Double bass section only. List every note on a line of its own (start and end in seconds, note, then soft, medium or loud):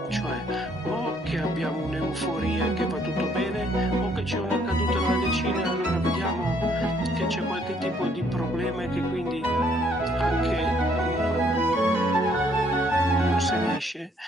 0.08 0.55 B1 medium
0.67 1.13 F#1 soft
1.25 1.71 C#2 medium
1.82 2.28 C#2 soft
2.40 2.85 D#2 medium
2.98 3.43 D#2 medium
3.55 4.00 B1 medium
4.13 4.58 F#1 medium
4.70 5.15 D#2 medium
5.26 5.72 D#2 medium
5.86 6.31 E2 medium
6.44 6.89 B1 medium
7.01 7.48 E2 medium
7.61 8.09 F#2 medium
8.22 8.70 B1 medium
8.82 9.31 F#1 soft
9.43 9.92 E2 medium
10.02 10.51 B1 medium
10.60 11.09 D#2 medium
11.18 11.66 E2 medium
11.76 12.24 F#2 medium
12.33 12.82 C#2 medium
12.91 13.40 F2 medium
13.49 13.80 F#2 medium